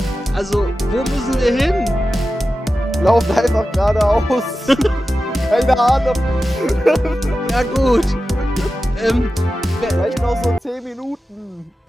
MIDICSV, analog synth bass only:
0, 0, Header, 1, 2, 480
1, 0, Start_track
1, 0, Tempo, 535714
1, 472, Time_signature, 4, 2, 24, 8
1, 9480, End_track
2, 0, Start_track
2, 0, Title_t, "Analog synth bass"
2, 0, Program_c, 0, 38
2, 0, Note_on_c, 0, 31, 93
2, 94, Note_off_c, 0, 31, 0
2, 232, Note_on_c, 0, 29, 89
2, 334, Note_off_c, 0, 29, 0
2, 472, Note_on_c, 0, 29, 109
2, 574, Note_off_c, 0, 29, 0
2, 712, Note_on_c, 0, 29, 100
2, 814, Note_off_c, 0, 29, 0
2, 952, Note_on_c, 0, 29, 104
2, 1054, Note_off_c, 0, 29, 0
2, 1192, Note_on_c, 0, 29, 99
2, 1294, Note_off_c, 0, 29, 0
2, 1430, Note_on_c, 0, 29, 95
2, 1533, Note_off_c, 0, 29, 0
2, 1672, Note_on_c, 0, 29, 96
2, 1774, Note_off_c, 0, 29, 0
2, 1792, Note_on_c, 0, 29, 89
2, 1894, Note_off_c, 0, 29, 0
2, 1912, Note_on_c, 0, 29, 100
2, 2014, Note_off_c, 0, 29, 0
2, 2152, Note_on_c, 0, 28, 96
2, 2254, Note_off_c, 0, 28, 0
2, 2392, Note_on_c, 0, 38, 107
2, 2494, Note_off_c, 0, 38, 0
2, 2632, Note_on_c, 0, 38, 101
2, 2734, Note_off_c, 0, 38, 0
2, 2872, Note_on_c, 0, 38, 104
2, 2974, Note_off_c, 0, 38, 0
2, 3112, Note_on_c, 0, 38, 106
2, 3214, Note_off_c, 0, 38, 0
2, 3351, Note_on_c, 0, 38, 98
2, 3453, Note_off_c, 0, 38, 0
2, 3594, Note_on_c, 0, 38, 105
2, 3695, Note_off_c, 0, 38, 0
2, 3712, Note_on_c, 0, 38, 105
2, 3814, Note_off_c, 0, 38, 0
2, 4313, Note_on_c, 0, 36, 107
2, 4414, Note_off_c, 0, 36, 0
2, 4552, Note_on_c, 0, 36, 101
2, 4654, Note_off_c, 0, 36, 0
2, 4792, Note_on_c, 0, 36, 107
2, 4894, Note_off_c, 0, 36, 0
2, 5032, Note_on_c, 0, 36, 98
2, 5134, Note_off_c, 0, 36, 0
2, 5271, Note_on_c, 0, 36, 101
2, 5373, Note_off_c, 0, 36, 0
2, 5512, Note_on_c, 0, 36, 96
2, 5614, Note_off_c, 0, 36, 0
2, 5632, Note_on_c, 0, 36, 98
2, 5734, Note_off_c, 0, 36, 0
2, 5752, Note_on_c, 0, 36, 98
2, 5854, Note_off_c, 0, 36, 0
2, 5992, Note_on_c, 0, 35, 98
2, 6094, Note_off_c, 0, 35, 0
2, 6232, Note_on_c, 0, 31, 104
2, 6334, Note_off_c, 0, 31, 0
2, 6472, Note_on_c, 0, 31, 98
2, 6574, Note_off_c, 0, 31, 0
2, 6712, Note_on_c, 0, 31, 101
2, 6814, Note_off_c, 0, 31, 0
2, 6952, Note_on_c, 0, 31, 101
2, 7054, Note_off_c, 0, 31, 0
2, 7192, Note_on_c, 0, 31, 104
2, 7294, Note_off_c, 0, 31, 0
2, 7434, Note_on_c, 0, 31, 97
2, 7535, Note_off_c, 0, 31, 0
2, 7551, Note_on_c, 0, 31, 103
2, 7654, Note_off_c, 0, 31, 0
2, 7672, Note_on_c, 0, 31, 96
2, 7774, Note_off_c, 0, 31, 0
2, 7912, Note_on_c, 0, 29, 92
2, 8014, Note_off_c, 0, 29, 0
2, 8152, Note_on_c, 0, 41, 118
2, 8254, Note_off_c, 0, 41, 0
2, 8392, Note_on_c, 0, 41, 96
2, 8494, Note_off_c, 0, 41, 0
2, 8632, Note_on_c, 0, 41, 102
2, 8734, Note_off_c, 0, 41, 0
2, 8872, Note_on_c, 0, 41, 103
2, 8974, Note_off_c, 0, 41, 0
2, 9110, Note_on_c, 0, 41, 101
2, 9213, Note_off_c, 0, 41, 0
2, 9352, Note_on_c, 0, 41, 102
2, 9454, Note_off_c, 0, 41, 0
2, 9480, End_track
0, 0, End_of_file